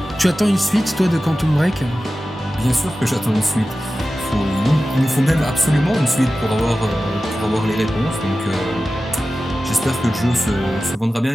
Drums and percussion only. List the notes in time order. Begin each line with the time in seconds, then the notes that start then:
0.10 kick, open hi-hat
0.42 open hi-hat
0.75 snare, open hi-hat, tambourine
1.07 open hi-hat
1.39 kick, open hi-hat
1.73 kick, open hi-hat
2.05 snare, open hi-hat, tambourine
2.39 open hi-hat
2.54 kick
2.69 kick, open hi-hat
2.87 snare
3.03 open hi-hat
3.35 snare, open hi-hat, tambourine
3.67 open hi-hat
3.99 kick, crash
4.32 kick, ride
4.65 snare, ride, tambourine
4.97 ride
5.29 kick, ride
5.62 ride
5.94 snare, ride, tambourine
6.27 kick, ride
6.59 kick, ride
6.91 kick, ride
7.23 snare, ride, tambourine
7.56 ride
7.88 kick, ride
8.21 ride
8.53 snare, ride, tambourine
8.86 kick, ride
9.18 kick, ride
9.50 kick, ride
9.82 snare, ride, tambourine
10.16 ride
10.48 kick, ride
10.80 ride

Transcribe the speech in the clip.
tu attends une suite, toi, de Quantum Break? Bien sûr que j'attends une suite il, nous faut même absolument une suite pour avoir, euh, pour avoir les réponses. Donc, euh, j'espère que le jeu se, se, vendra bien.